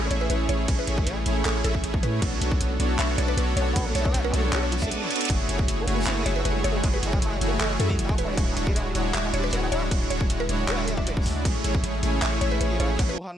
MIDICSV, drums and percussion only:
0, 0, Header, 1, 2, 480
1, 0, Start_track
1, 0, Key_signature, 3, "major"
1, 0, Tempo, 384615
1, 852, Time_signature, 4, 2, 24, 8
1, 16450, End_track
2, 0, Start_track
2, 0, Title_t, "Drums"
2, 133, Note_on_c, 9, 42, 69
2, 257, Note_off_c, 9, 42, 0
2, 372, Note_on_c, 9, 42, 75
2, 496, Note_off_c, 9, 42, 0
2, 611, Note_on_c, 9, 42, 59
2, 736, Note_off_c, 9, 42, 0
2, 852, Note_on_c, 9, 42, 77
2, 852, Note_on_c, 9, 49, 49
2, 853, Note_on_c, 9, 36, 117
2, 976, Note_off_c, 9, 42, 0
2, 976, Note_off_c, 9, 49, 0
2, 978, Note_off_c, 9, 36, 0
2, 1091, Note_on_c, 9, 42, 66
2, 1216, Note_off_c, 9, 42, 0
2, 1220, Note_on_c, 9, 36, 104
2, 1331, Note_on_c, 9, 42, 86
2, 1345, Note_off_c, 9, 36, 0
2, 1456, Note_off_c, 9, 42, 0
2, 1571, Note_on_c, 9, 42, 61
2, 1696, Note_off_c, 9, 42, 0
2, 1812, Note_on_c, 9, 39, 116
2, 1812, Note_on_c, 9, 42, 76
2, 1812, Note_on_c, 9, 49, 42
2, 1937, Note_off_c, 9, 39, 0
2, 1937, Note_off_c, 9, 42, 0
2, 1937, Note_off_c, 9, 49, 0
2, 2052, Note_on_c, 9, 42, 67
2, 2177, Note_off_c, 9, 42, 0
2, 2180, Note_on_c, 9, 36, 65
2, 2293, Note_on_c, 9, 42, 77
2, 2304, Note_off_c, 9, 36, 0
2, 2417, Note_off_c, 9, 42, 0
2, 2419, Note_on_c, 9, 36, 107
2, 2534, Note_on_c, 9, 42, 63
2, 2544, Note_off_c, 9, 36, 0
2, 2659, Note_off_c, 9, 42, 0
2, 2772, Note_on_c, 9, 36, 115
2, 2773, Note_on_c, 9, 42, 79
2, 2773, Note_on_c, 9, 49, 47
2, 2897, Note_off_c, 9, 36, 0
2, 2897, Note_off_c, 9, 42, 0
2, 2897, Note_off_c, 9, 49, 0
2, 3014, Note_on_c, 9, 42, 71
2, 3139, Note_off_c, 9, 42, 0
2, 3139, Note_on_c, 9, 36, 107
2, 3252, Note_on_c, 9, 42, 83
2, 3264, Note_off_c, 9, 36, 0
2, 3377, Note_off_c, 9, 42, 0
2, 3492, Note_on_c, 9, 42, 69
2, 3617, Note_off_c, 9, 42, 0
2, 3731, Note_on_c, 9, 39, 117
2, 3731, Note_on_c, 9, 42, 83
2, 3731, Note_on_c, 9, 49, 42
2, 3856, Note_off_c, 9, 39, 0
2, 3856, Note_off_c, 9, 42, 0
2, 3856, Note_off_c, 9, 49, 0
2, 3972, Note_on_c, 9, 42, 75
2, 4096, Note_off_c, 9, 42, 0
2, 4213, Note_on_c, 9, 42, 76
2, 4337, Note_off_c, 9, 42, 0
2, 4453, Note_on_c, 9, 42, 67
2, 4578, Note_off_c, 9, 42, 0
2, 4691, Note_on_c, 9, 42, 81
2, 4691, Note_on_c, 9, 49, 45
2, 4692, Note_on_c, 9, 36, 116
2, 4816, Note_off_c, 9, 42, 0
2, 4816, Note_off_c, 9, 49, 0
2, 4817, Note_off_c, 9, 36, 0
2, 4929, Note_on_c, 9, 42, 69
2, 5054, Note_off_c, 9, 42, 0
2, 5059, Note_on_c, 9, 36, 100
2, 5170, Note_on_c, 9, 42, 87
2, 5184, Note_off_c, 9, 36, 0
2, 5295, Note_off_c, 9, 42, 0
2, 5411, Note_on_c, 9, 42, 66
2, 5536, Note_off_c, 9, 42, 0
2, 5652, Note_on_c, 9, 39, 120
2, 5652, Note_on_c, 9, 42, 89
2, 5652, Note_on_c, 9, 49, 38
2, 5776, Note_off_c, 9, 39, 0
2, 5776, Note_off_c, 9, 42, 0
2, 5776, Note_off_c, 9, 49, 0
2, 5893, Note_on_c, 9, 42, 74
2, 6018, Note_off_c, 9, 42, 0
2, 6019, Note_on_c, 9, 36, 65
2, 6133, Note_on_c, 9, 42, 79
2, 6144, Note_off_c, 9, 36, 0
2, 6258, Note_off_c, 9, 42, 0
2, 6372, Note_on_c, 9, 42, 59
2, 6435, Note_off_c, 9, 42, 0
2, 6435, Note_on_c, 9, 42, 68
2, 6498, Note_off_c, 9, 42, 0
2, 6498, Note_on_c, 9, 42, 78
2, 6554, Note_off_c, 9, 42, 0
2, 6554, Note_on_c, 9, 42, 87
2, 6611, Note_on_c, 9, 36, 118
2, 6612, Note_off_c, 9, 42, 0
2, 6612, Note_on_c, 9, 42, 79
2, 6612, Note_on_c, 9, 49, 47
2, 6735, Note_off_c, 9, 36, 0
2, 6736, Note_off_c, 9, 42, 0
2, 6736, Note_off_c, 9, 49, 0
2, 6853, Note_on_c, 9, 42, 71
2, 6977, Note_off_c, 9, 42, 0
2, 6978, Note_on_c, 9, 36, 105
2, 7093, Note_on_c, 9, 42, 86
2, 7103, Note_off_c, 9, 36, 0
2, 7218, Note_off_c, 9, 42, 0
2, 7332, Note_on_c, 9, 42, 66
2, 7457, Note_off_c, 9, 42, 0
2, 7572, Note_on_c, 9, 39, 122
2, 7572, Note_on_c, 9, 42, 84
2, 7572, Note_on_c, 9, 49, 39
2, 7696, Note_off_c, 9, 39, 0
2, 7696, Note_off_c, 9, 42, 0
2, 7696, Note_off_c, 9, 49, 0
2, 7811, Note_on_c, 9, 42, 73
2, 7936, Note_off_c, 9, 42, 0
2, 8052, Note_on_c, 9, 42, 81
2, 8176, Note_off_c, 9, 42, 0
2, 8291, Note_on_c, 9, 42, 66
2, 8416, Note_off_c, 9, 42, 0
2, 8531, Note_on_c, 9, 42, 76
2, 8531, Note_on_c, 9, 49, 45
2, 8532, Note_on_c, 9, 36, 127
2, 8656, Note_off_c, 9, 36, 0
2, 8656, Note_off_c, 9, 42, 0
2, 8656, Note_off_c, 9, 49, 0
2, 8772, Note_on_c, 9, 42, 66
2, 8896, Note_off_c, 9, 42, 0
2, 8899, Note_on_c, 9, 36, 113
2, 9011, Note_on_c, 9, 42, 79
2, 9024, Note_off_c, 9, 36, 0
2, 9136, Note_off_c, 9, 42, 0
2, 9252, Note_on_c, 9, 42, 62
2, 9377, Note_off_c, 9, 42, 0
2, 9491, Note_on_c, 9, 39, 126
2, 9491, Note_on_c, 9, 42, 77
2, 9491, Note_on_c, 9, 49, 39
2, 9616, Note_off_c, 9, 39, 0
2, 9616, Note_off_c, 9, 42, 0
2, 9616, Note_off_c, 9, 49, 0
2, 9730, Note_on_c, 9, 42, 74
2, 9855, Note_off_c, 9, 42, 0
2, 9859, Note_on_c, 9, 36, 73
2, 9971, Note_on_c, 9, 42, 81
2, 9984, Note_off_c, 9, 36, 0
2, 10095, Note_off_c, 9, 42, 0
2, 10099, Note_on_c, 9, 36, 114
2, 10210, Note_on_c, 9, 42, 63
2, 10224, Note_off_c, 9, 36, 0
2, 10335, Note_off_c, 9, 42, 0
2, 10451, Note_on_c, 9, 36, 127
2, 10452, Note_on_c, 9, 42, 75
2, 10452, Note_on_c, 9, 49, 47
2, 10576, Note_off_c, 9, 36, 0
2, 10577, Note_off_c, 9, 42, 0
2, 10577, Note_off_c, 9, 49, 0
2, 10691, Note_on_c, 9, 42, 62
2, 10816, Note_off_c, 9, 42, 0
2, 10819, Note_on_c, 9, 36, 112
2, 10932, Note_on_c, 9, 42, 81
2, 10943, Note_off_c, 9, 36, 0
2, 11057, Note_off_c, 9, 42, 0
2, 11170, Note_on_c, 9, 42, 62
2, 11295, Note_off_c, 9, 42, 0
2, 11412, Note_on_c, 9, 39, 126
2, 11412, Note_on_c, 9, 42, 80
2, 11412, Note_on_c, 9, 49, 41
2, 11537, Note_off_c, 9, 39, 0
2, 11537, Note_off_c, 9, 42, 0
2, 11537, Note_off_c, 9, 49, 0
2, 11652, Note_on_c, 9, 42, 67
2, 11777, Note_off_c, 9, 42, 0
2, 11891, Note_on_c, 9, 42, 81
2, 12016, Note_off_c, 9, 42, 0
2, 12132, Note_on_c, 9, 42, 63
2, 12257, Note_off_c, 9, 42, 0
2, 12371, Note_on_c, 9, 36, 127
2, 12373, Note_on_c, 9, 42, 72
2, 12373, Note_on_c, 9, 49, 48
2, 12496, Note_off_c, 9, 36, 0
2, 12497, Note_off_c, 9, 42, 0
2, 12497, Note_off_c, 9, 49, 0
2, 12611, Note_on_c, 9, 42, 65
2, 12736, Note_off_c, 9, 42, 0
2, 12739, Note_on_c, 9, 36, 109
2, 12853, Note_on_c, 9, 42, 76
2, 12864, Note_off_c, 9, 36, 0
2, 12978, Note_off_c, 9, 42, 0
2, 13093, Note_on_c, 9, 42, 64
2, 13218, Note_off_c, 9, 42, 0
2, 13333, Note_on_c, 9, 39, 122
2, 13333, Note_on_c, 9, 42, 75
2, 13333, Note_on_c, 9, 49, 43
2, 13458, Note_off_c, 9, 39, 0
2, 13458, Note_off_c, 9, 42, 0
2, 13458, Note_off_c, 9, 49, 0
2, 13573, Note_on_c, 9, 42, 67
2, 13698, Note_off_c, 9, 42, 0
2, 13699, Note_on_c, 9, 36, 71
2, 13812, Note_on_c, 9, 42, 74
2, 13824, Note_off_c, 9, 36, 0
2, 13937, Note_off_c, 9, 42, 0
2, 13939, Note_on_c, 9, 36, 113
2, 14051, Note_on_c, 9, 46, 64
2, 14064, Note_off_c, 9, 36, 0
2, 14176, Note_off_c, 9, 46, 0
2, 14291, Note_on_c, 9, 36, 127
2, 14292, Note_on_c, 9, 42, 72
2, 14292, Note_on_c, 9, 49, 48
2, 14416, Note_off_c, 9, 36, 0
2, 14417, Note_off_c, 9, 42, 0
2, 14417, Note_off_c, 9, 49, 0
2, 14531, Note_on_c, 9, 42, 66
2, 14656, Note_off_c, 9, 42, 0
2, 14659, Note_on_c, 9, 36, 111
2, 14773, Note_on_c, 9, 42, 78
2, 14783, Note_off_c, 9, 36, 0
2, 14897, Note_off_c, 9, 42, 0
2, 15013, Note_on_c, 9, 42, 62
2, 15138, Note_off_c, 9, 42, 0
2, 15252, Note_on_c, 9, 39, 126
2, 15252, Note_on_c, 9, 42, 79
2, 15252, Note_on_c, 9, 49, 41
2, 15377, Note_off_c, 9, 39, 0
2, 15377, Note_off_c, 9, 42, 0
2, 15377, Note_off_c, 9, 49, 0
2, 15492, Note_on_c, 9, 42, 65
2, 15616, Note_off_c, 9, 42, 0
2, 15734, Note_on_c, 9, 42, 73
2, 15858, Note_off_c, 9, 42, 0
2, 15973, Note_on_c, 9, 42, 64
2, 16098, Note_off_c, 9, 42, 0
2, 16212, Note_on_c, 9, 36, 119
2, 16213, Note_on_c, 9, 42, 73
2, 16213, Note_on_c, 9, 49, 49
2, 16337, Note_off_c, 9, 36, 0
2, 16338, Note_off_c, 9, 42, 0
2, 16338, Note_off_c, 9, 49, 0
2, 16450, End_track
0, 0, End_of_file